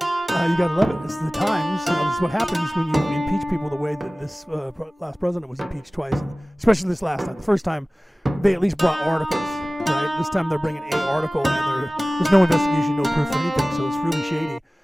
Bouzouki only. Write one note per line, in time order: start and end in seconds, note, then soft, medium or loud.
0.01 0.28 F4 medium
0.28 1.34 D#4 medium
1.34 1.42 D4 medium
1.41 1.48 C4 medium
1.47 1.86 D4 medium
1.86 2.39 F4 medium
2.40 2.48 D#4 medium
2.48 2.54 D4 medium
2.55 2.95 D#4 medium
2.94 7.15 D4 medium
8.79 9.34 D#4 medium
9.31 9.87 D4 medium
9.87 10.91 D#4 medium
10.92 11.45 F4 medium
11.45 11.99 D#4 medium
11.99 12.25 D4 medium
12.25 12.52 D#4 medium
12.52 13.06 D4 medium
13.05 13.32 A#3 medium
13.32 13.58 C4 medium
13.59 14.12 D4 medium
14.12 14.59 A#3 medium